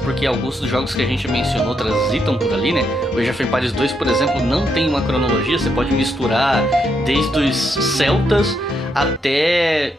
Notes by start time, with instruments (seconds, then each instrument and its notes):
Already playing: steel-string acoustic guitar A#4
0.01 upright bass C2, steel-string acoustic guitar C3 G3 A#3 D#4 G4
0.32 upright bass A#1, steel-string acoustic guitar C3 G3 A#3 D#4 G4
0.63 upright bass G#1, steel-string acoustic guitar C3 G3 A#3 D#4 G4
0.94 upright bass G1, steel-string acoustic guitar C3 G3 A#3 D#4 G4
1.25 upright bass F1, steel-string acoustic guitar F3 C4 D#4 G#4 F5
1.56 upright bass C2, steel-string acoustic guitar F3 C4 D#4 G#4 D#5
1.78 steel-string acoustic guitar C#5
1.87 upright bass G#1, steel-string acoustic guitar F3 C4 D#4 G#4 C5
2.09 steel-string acoustic guitar D#5
2.18 upright bass G#2, steel-string acoustic guitar F3 C4 D#4 G#4
2.41 steel-string acoustic guitar A#4
2.49 upright bass G2, steel-string acoustic guitar C3 G3 A#3 E4 G4
2.71 steel-string acoustic guitar C5
2.80 upright bass F2, steel-string acoustic guitar C3 G3 A#3 E4 G4 C5
3.02 steel-string acoustic guitar A#4
3.11 upright bass E2, steel-string acoustic guitar C3 G3 A#3 E4 G4
3.30 muted upright bass stroke
3.42 upright bass G2, steel-string acoustic guitar C3 G3 A#3 E4 G4
3.73 upright bass F2, steel-string acoustic guitar F3 C4 D#4 G#4
3.78 steel-string acoustic guitar G#4
4.04 upright bass D#2, steel-string acoustic guitar F3 C4 D#4 G#4
4.08 steel-string acoustic guitar C5
4.27 steel-string acoustic guitar F5
4.35 upright bass C2, steel-string acoustic guitar F3 C4 D#4 G#4
4.39 steel-string acoustic guitar D#5
4.57 steel-string acoustic guitar C#5
4.66 upright bass F2, steel-string acoustic guitar F3 C4 D#4 G#4 C5
4.87 steel-string acoustic guitar A#4
4.97 upright bass C#2, steel-string acoustic guitar C#3 G#3 C4 F4 G#4
5.16 clarinet G#4
5.28 upright bass G#1, steel-string acoustic guitar C#3 G#3 C4 F4 G#4, clarinet G4
5.47 clarinet F4
5.59 upright bass F1, steel-string acoustic guitar C#3 G#3 C4 F4 G#4, clarinet D#4
5.81 clarinet C#4
5.90 upright bass G#1, steel-string acoustic guitar C#3 G#3 C4 F4 G#4
6.09 muted upright bass stroke
6.21 upright bass A#1, steel-string acoustic guitar F3 G#3 C#4 F4 G#4 A#4
6.40 muted upright bass stroke
6.52 upright bass C2, steel-string acoustic guitar F3 G#3 C#4 F4 A#4 C5
6.72 steel-string acoustic guitar F5
6.84 upright bass C#2, steel-string acoustic guitar F3 G#3 C#4 F4 A#4
7.14 upright bass A#1, steel-string acoustic guitar F3 G#3 C#4 F4 A#4 C#5
7.34 steel-string acoustic guitar D#5
7.45 upright bass C2, steel-string acoustic guitar C3 G3 A#3 E4 G4 E5
7.63 muted upright bass stroke
7.75 upright bass C#2, steel-string acoustic guitar C3 G3 A#3 E4 G4, clarinet G4
7.95 clarinet C4
8.07 upright bass C2, steel-string acoustic guitar C3 G3 A#3 E4 G4
8.25 clarinet E4
8.38 upright bass G2, steel-string acoustic guitar C3 G3 A#3 E4 G4, clarinet F4
8.56 clarinet G4, muted upright bass stroke
8.69 upright bass C2, steel-string acoustic guitar E3 G3 C4 E4 A4
8.99 upright bass B1, steel-string acoustic guitar E3 G3 C4 E4 A4, clarinet B4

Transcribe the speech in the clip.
porque alguns dos jogos que a gente mencionou transitam por ali, né? O Age of Empires 2, por exemplo, não tem uma cronologia, você pode misturar desde os celtas até